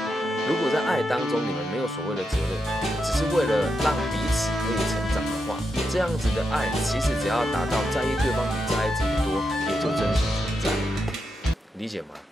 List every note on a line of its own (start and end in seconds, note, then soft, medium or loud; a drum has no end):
0.00 0.20 C3 medium
0.00 0.21 C4 medium
0.08 1.54 C4 medium
0.08 1.49 A4 medium
0.21 0.35 A2 medium
0.37 0.86 A2 medium
0.37 0.86 A3 medium
0.87 1.12 A2 medium
1.18 1.35 D3 medium
1.18 1.35 D4 loud
1.36 2.15 D3 medium
1.36 2.15 D4 medium
2.16 2.31 A2 medium
2.16 2.32 A3 medium
2.33 2.79 A1 medium
2.33 2.81 A2 medium
2.33 2.81 A3 medium
2.33 kick loud
2.33 open hi-hat medium
2.64 2.82 A5 medium
2.64 open hi-hat soft
2.68 2.82 C5 medium
2.81 3.11 A1 medium
2.81 3.07 A2 medium
2.81 2.98 C5 medium
2.81 3.01 G5 medium
2.81 snare loud
2.81 open hi-hat medium
2.98 3.14 G4 medium
2.98 3.15 E5 medium
3.12 3.59 D2 medium
3.12 3.61 D3 medium
3.12 3.62 D4 medium
3.12 3.28 F4 medium
3.12 3.33 D5 medium
3.12 kick medium
3.12 open hi-hat soft
3.30 3.47 E4 medium
3.30 3.47 C5 medium
3.30 open hi-hat medium
3.47 3.65 C4 medium
3.47 3.67 A4 medium
3.62 3.78 A1 medium
3.62 3.76 A2 medium
3.62 3.81 B3 medium
3.62 3.82 G4 medium
3.62 open hi-hat soft
3.78 4.09 C2 medium
3.78 4.11 C3 medium
3.78 3.97 A3 medium
3.78 4.11 C4 medium
3.78 3.96 E4 medium
3.78 snare loud
3.78 open hi-hat medium
3.97 4.04 G3 medium
3.97 5.40 A3 medium
3.97 4.05 C4 medium
3.97 5.39 E4 medium
4.11 4.27 A1 medium
4.11 4.26 A2 medium
4.11 open hi-hat soft
4.20 snare soft
4.28 4.74 A1 medium
4.28 4.77 A2 medium
4.28 4.77 A3 medium
4.28 kick loud
4.28 open hi-hat medium
4.60 open hi-hat medium
4.75 5.06 A1 medium
4.75 5.03 A2 medium
4.75 snare loud
4.75 open hi-hat medium
5.09 5.54 D2 medium
5.09 5.57 D3 medium
5.09 5.58 D4 medium
5.09 kick medium
5.09 open hi-hat soft
5.26 open hi-hat medium
5.58 5.74 A1 medium
5.58 5.72 A2 medium
5.58 open hi-hat soft
5.74 6.04 C2 medium
5.74 6.05 C3 medium
5.74 6.06 C4 medium
5.74 snare loud
5.74 open hi-hat medium
6.07 6.23 A1 medium
6.07 6.21 A2 medium
6.07 open hi-hat soft
6.17 snare soft
6.24 6.69 A1 medium
6.24 6.72 A2 medium
6.24 6.73 A3 loud
6.24 kick loud
6.24 open hi-hat medium
6.56 6.73 C5 medium
6.56 open hi-hat soft
6.60 6.74 A5 medium
6.72 7.02 A1 medium
6.72 6.98 A2 medium
6.72 6.90 C5 medium
6.72 6.91 G5 medium
6.72 snare loud
6.72 open hi-hat medium
6.89 7.07 G4 medium
6.89 7.08 E5 medium
7.04 7.50 D2 medium
7.04 7.52 D3 medium
7.04 7.52 D4 loud
7.04 7.24 F4 medium
7.04 7.24 D5 medium
7.04 kick medium
7.04 open hi-hat soft
7.21 7.39 E4 medium
7.21 7.38 C5 medium
7.21 open hi-hat medium
7.39 7.58 C4 medium
7.39 7.56 A4 medium
7.53 7.69 A1 medium
7.53 7.67 A2 medium
7.53 7.71 G4 medium
7.53 open hi-hat soft
7.58 7.73 B3 medium
7.70 8.00 C2 medium
7.70 8.02 C3 medium
7.70 7.88 A3 medium
7.70 8.02 C4 medium
7.70 7.88 E4 medium
7.70 snare loud
7.70 open hi-hat medium
7.86 8.20 C4 medium
7.86 8.17 A4 medium
8.02 8.18 A1 medium
8.02 8.17 A2 medium
8.02 open hi-hat soft
8.18 8.65 A1 medium
8.18 8.67 A2 medium
8.18 8.68 A3 medium
8.18 8.36 C5 medium
8.18 8.37 A5 loud
8.18 kick medium
8.18 open hi-hat medium
8.36 8.52 G4 medium
8.36 8.52 E5 medium
8.51 8.68 B4 medium
8.51 8.71 G5 medium
8.51 open hi-hat soft
8.68 8.98 A1 medium
8.68 8.94 A2 medium
8.68 8.83 E5 medium
8.68 8.88 C6 medium
8.68 snare loud
8.68 open hi-hat medium
8.83 9.00 C5 medium
8.83 9.04 A5 medium
9.00 9.16 D2 medium
9.00 9.15 D3 medium
9.00 9.17 D4 medium
9.00 9.18 G4 medium
9.00 9.23 E5 medium
9.00 kick medium
9.00 open hi-hat soft
9.17 9.94 D2 medium
9.17 9.97 D3 medium
9.17 9.97 D4 medium
9.17 9.34 C5 medium
9.17 kick medium
9.17 open hi-hat medium
9.21 9.35 G5 medium
9.35 9.51 E5 medium
9.35 9.54 C6 medium
9.49 9.68 C5 medium
9.49 9.70 A5 loud
9.49 open hi-hat soft
9.59 snare soft
9.67 9.83 A4 medium
9.67 9.83 E5 medium
9.67 snare soft
9.82 10.14 G4 medium
9.82 10.15 E5 medium
9.82 high tom medium
9.98 10.14 A1 medium
9.98 10.12 A2 medium
9.98 10.13 A3 medium
9.98 mid tom medium
10.07 floor tom medium
10.13 10.45 A1 medium
10.13 10.44 A2 medium
10.13 10.45 A3 loud
10.13 kick loud
10.13 crash loud
10.46 10.63 A1 medium
10.46 10.60 A2 medium
10.46 ride medium
10.63 10.94 G1 medium
10.63 10.94 G2 medium
10.63 10.95 G3 loud
10.63 snare loud
10.63 ride medium
10.95 11.11 A1 medium
10.95 11.09 A2 medium
10.95 ride medium
11.13 muted fingered electric bass stroke soft
11.13 muted overdriven electric guitar stroke medium
11.13 ride medium
11.44 11.54 E2 medium
11.44 11.54 E3 medium
11.44 11.54 E4 medium
11.44 kick loud
11.44 ride medium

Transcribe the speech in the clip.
如果在爱当中，你们没有所谓的责任，只是为了让彼此可以成长的话，这样子的爱，其实只要达到在意对方比在意自己多，也就真实存在了。理解吗？